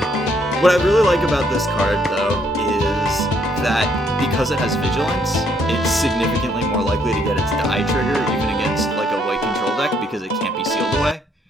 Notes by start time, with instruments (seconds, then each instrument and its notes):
Already playing: tenor saxophone B3
0.01 fingered electric bass D2, clean electric guitar A4, closed hi-hat, shekere
0.13 steel-string acoustic guitar A3, clean electric guitar G4, cross-stick, low agogo
0.27 tenor saxophone A3, steel-string acoustic guitar B3, clean electric guitar A4, kick, shekere
0.40 clean electric guitar B4, shekere
0.52 tenor saxophone C4, steel-string acoustic guitar D4, clean electric guitar G4, cross-stick, closed hi-hat, low agogo, shekere
0.65 steel-string acoustic guitar B3
0.78 fingered electric bass D2, tenor saxophone D4, clean electric guitar A4, kick, shekere
0.91 shekere
1.04 tenor saxophone D4, clean electric guitar B4, kick, cross-stick, closed hi-hat, low agogo, shekere
1.15 fingered electric bass D2, shekere
1.28 steel-string acoustic guitar E4, muted clean electric guitar stroke, kick, shekere
1.40 steel-string acoustic guitar D4, clean electric guitar B4, cross-stick, low agogo, shekere
1.54 fingered electric bass A1, steel-string acoustic guitar D4, tenor saxophone D4, closed hi-hat, shekere
1.67 clean electric guitar C5, shekere
1.79 steel-string acoustic guitar B3, clean electric guitar A4, kick, cross-stick, low agogo, shekere
1.93 clean electric guitar A4, shekere
2.05 fingered electric bass D2, closed hi-hat, shekere
2.17 steel-string acoustic guitar A3, clean electric guitar B4, cross-stick, low agogo, shekere
2.30 steel-string acoustic guitar B3, clean electric guitar C5, kick, shekere
2.43 clean electric guitar A4, shekere
2.55 steel-string acoustic guitar D4, clean electric guitar A4, closed hi-hat, low agogo
2.68 steel-string acoustic guitar B3, shekere
2.80 fingered electric bass G1, clean electric guitar B4, kick, shekere
2.84 tenor saxophone D4
2.94 clean electric guitar A4, shekere
3.06 clean electric guitar G4, kick, cross-stick, closed hi-hat, low agogo, shekere
3.19 fingered electric bass G1, clean electric guitar B4, high conga, shekere
3.31 tenor saxophone B3, steel-string acoustic guitar E4, clean electric guitar A4, kick, shekere
3.43 steel-string acoustic guitar D4, cross-stick, low agogo, shekere
3.56 fingered electric bass D2, steel-string acoustic guitar D4, clean electric guitar G4, closed hi-hat, low conga, shekere
3.70 high conga, shekere
3.81 steel-string acoustic guitar B3, tenor saxophone B3, clean electric guitar A4, kick, cross-stick, low agogo, shekere
3.94 clean electric guitar G4, high conga, shekere
4.07 fingered electric bass G1, clean electric guitar B4, closed hi-hat, shekere
4.19 steel-string acoustic guitar A3, clean electric guitar G4, cross-stick, low conga, low agogo
4.33 tenor saxophone A3, steel-string acoustic guitar B3, clean electric guitar A4, kick, shekere
4.46 clean electric guitar B4, shekere
4.52 tenor saxophone C4
4.58 tenor saxophone B3, steel-string acoustic guitar D4, clean electric guitar G4, cross-stick, closed hi-hat, low conga, low agogo, shekere
4.71 steel-string acoustic guitar B3, high conga
4.83 fingered electric bass A1, clean electric guitar A4, kick, shekere
4.97 tenor saxophone C4, shekere
5.08 clean electric guitar B4, kick, cross-stick, closed hi-hat, low agogo, shekere
5.21 fingered electric bass A1, shekere
5.34 tenor saxophone C4, steel-string acoustic guitar E4, clean electric guitar A4, kick, shekere
5.46 steel-string acoustic guitar D4, clean electric guitar B4, cross-stick, low agogo, shekere
5.59 fingered electric bass E2, steel-string acoustic guitar D4, tenor saxophone E4, closed hi-hat, low conga, shekere
5.72 clean electric guitar C5, high conga, shekere
5.85 steel-string acoustic guitar B3, clean electric guitar A4, kick, cross-stick, low agogo, shekere
5.98 clean electric guitar A4, shekere
6.11 fingered electric bass A1, closed hi-hat
6.23 steel-string acoustic guitar A3, clean electric guitar B4, cross-stick, low conga, low agogo
6.35 steel-string acoustic guitar B3, clean electric guitar C5, kick, shekere
6.49 clean electric guitar A4, shekere
6.61 steel-string acoustic guitar C4, clean electric guitar A4, closed hi-hat, low conga, low agogo, shekere
6.74 steel-string acoustic guitar A3, high conga
6.87 fingered electric bass D2, clean electric guitar B4, kick, shekere
7.00 clean electric guitar A4, shekere
7.12 clean electric guitar G4, kick, cross-stick, closed hi-hat, low agogo, shekere
7.26 fingered electric bass D2, clean electric guitar B4, high conga, shekere
7.38 tenor saxophone A3, steel-string acoustic guitar E4, clean electric guitar A4, kick, shekere
7.51 steel-string acoustic guitar D4, cross-stick, low agogo, shekere
7.64 fingered electric bass A1, tenor saxophone B3, steel-string acoustic guitar D4, clean electric guitar G4, closed hi-hat, low conga, shekere
7.76 high conga, shekere
7.89 steel-string acoustic guitar B3, clean electric guitar A4, kick, cross-stick, low agogo, shekere
8.01 clean electric guitar F#4, high conga, shekere
8.15 fingered electric bass D2, clean electric guitar A4, closed hi-hat, shekere
8.27 steel-string acoustic guitar A3, tenor saxophone C4, clean electric guitar G4, cross-stick, low conga, low agogo
8.40 clean electric guitar A4, kick, shekere
8.53 clean electric guitar B4, shekere
8.65 tenor saxophone D4, clean electric guitar G4, cross-stick, closed hi-hat, low conga, low agogo, shekere
8.78 steel-string acoustic guitar B3, high conga
8.91 clean electric guitar A4
9.17 tenor saxophone F#4, clean electric guitar B4
9.42 steel-string acoustic guitar E4, clean electric guitar A4
9.54 steel-string acoustic guitar D4, clean electric guitar B4
9.67 steel-string acoustic guitar D4
9.79 clean electric guitar C5
9.92 steel-string acoustic guitar B3, clean electric guitar A4
10.05 muted clean electric guitar stroke
10.30 steel-string acoustic guitar A3, clean electric guitar B4
10.41 steel-string acoustic guitar B3, clean electric guitar C5
10.55 clean electric guitar A4
10.66 steel-string acoustic guitar D4, tenor saxophone E4, clean electric guitar A4
10.80 steel-string acoustic guitar B3
10.92 fingered electric bass G1, tenor saxophone D4, clean electric guitar B4, kick, closed hi-hat, crash, shekere
11.06 clean electric guitar A4